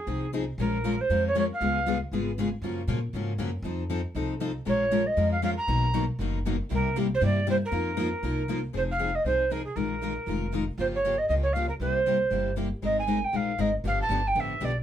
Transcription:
Already playing: G#4
0.07 C2 F3 C4 D#4 G#4
0.33 F3 C4 D#4 G#4
0.58 A#1 F3 G#3 C#4 F4 A#4
0.84 F3 G#3 C#4 F4 A#4
1.01 C5
1.10 F2 F3 G#3 C#4 F4 A#4
1.27 C#5
1.35 F3 G#3 C#4 F4 A#4 C#5
1.53 F5
1.61 C#2 C#3 G#3 B3 F4 G#4
1.87 C#3 G#3 B3 F4 G#4
2.12 G#1 C#3 G#3 B3 F4 G#4
2.38 C#3 G#3 B3 F4 G#4
2.62 F#2 C#3 F3 F#3 A#3 C#4 F4 F#4 A#4
2.88 A#2 C#3 F3 F#3 A#3 C#4 F4 F#4 A#4
3.13 G#2 C#3 F3 F#3 A#3 C#4 F4 F#4 A#4
3.38 F#2 C#3 F3 F#3 A#3 C#4 F4 F#4 A#4
3.62 F2 F3 C4 D#4 A4
3.90 F3 C4 D#4 A4
4.15 C2 F3 C4 D#4 A4
4.40 F3 C4 D#4 A4
4.65 A#1 F3 G#3 C#4 F4 A#4 C#5
4.91 F3 G#3 C#4 F4 A#4
5.06 D#5
5.17 F2 F3 G#3 C#4 F4 A#4
5.31 F5
5.42 F3 G#3 C#4 F4 A#4 F5
5.57 A#5
5.67 B1 B2 D#3 F#3 A#3 B3 D#4 F#4 A#4
5.94 B2 D#3 F#3 A#3 B3 D#4 F#4 A#4
6.19 F#1 B2 D#3 F#3 A#3 B3 D#4 F#4 A#4
6.46 B2 D#3 F#3 A#3 B3 D#4 F#4 A#4
6.70 C2 C3 G3 A#3 E4 G4 A#4
6.96 C3 G3 A#3 E4 G4
7.14 C5
7.21 G2 C3 G3 A#3 E4 G4
7.25 D5
7.47 C3 G3 A#3 E4 G4 C5
7.65 A#4
7.71 F2 F3 A#3 D#4 F4 A#4
7.97 F3 A#3 D#4 F4 A#4
8.23 C2 F3 A#3 D#4 F4 A#4
8.48 F3 A#3 D#4 F4 A#4
8.73 F1 F3 C4 D#4 G#4 C5
8.91 F5
8.99 F3 C4 D#4 G#4
9.15 D#5
9.24 C2 F3 C4 D#4 G#4 C5
9.50 F3 C4 D#4 G#4 A#4
9.64 G#4
9.76 A#1 D#3 G#3 D#4 F4 A#4
10.03 D#3 G#3 D#4 F4 A#4
10.27 F1 D#3 G#3 D#4 F4 A#4
10.53 D#3 G#3 D#4 F4 A#4
10.78 G1 C#3 F3 A#3 F4 G4 C5
10.95 C#5
11.05 C#3 F3 A#3 F4 G4
11.18 D#5
11.28 C#2 C#3 F3 A#3 F4 G4 D#5
11.42 C#5
11.53 C#3 F3 A#3 F4 G4 F5
11.68 A#4
11.80 C2 C3 G3 A#3 E4 G4 C5
12.06 C3 G3 A#3 E4 G4
12.31 G1 C3 G3 A#3 E4 G4
12.56 C3 G3 A#3 E4 G4
12.82 G#1 G#3 C4 D#4 A#4 D#5
12.99 G#5
13.07 G#3 C4 D#4 A#4
13.24 G5
13.33 A#1 G#3 C4 D#4 A#4 F5
13.58 G#1 G#3 C4 D#4 A#4 D#5
13.84 G1 D3 F3 B3 D4 G4 F5
14.02 A5
14.09 G1 D3 F3 B3 D4 G4
14.27 G5
14.35 A1 D3 F3 B3 D4 G4
14.40 E5
14.61 B1 D3 F3 B3 D4 G4 D5

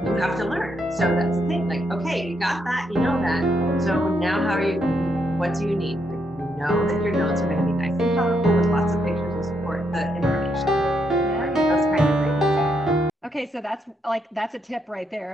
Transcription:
Already playing: A#3
0.03 C2 E3 A#3 C#4 G4 C5
0.08 E4
0.79 E5
0.99 F2 F3 G#3 C4 F5
1.03 G#4 C5
2.95 F1 F2 C4
3.29 G#4
3.42 F4
3.60 C5 F5
3.67 C#4
3.92 F2 D#4
4.22 G4
4.36 C#4
4.52 A#4 G5
4.81 E1 E2 C4
5.15 G5
5.46 G4
5.77 F4
6.09 G4
6.39 G5
6.69 F1 F2 G#3
7.00 G#4
7.14 C#4
7.29 C5 F5
7.57 F2 C4
7.87 C#5
8.00 A#3
8.17 F5
8.44 F1 F2 G#3
8.75 G#5
9.04 C5
9.33 A#4
9.63 C5
9.93 G#5
10.22 C#2 C#4
10.54 G#5
10.67 G4
10.84 C#5
11.10 F4 C5
11.42 C#5
11.55 D#4
11.70 G#5
11.98 D2 D4
12.26 B4
12.41 G4
12.57 F5 G#5
12.87 D#2 F4

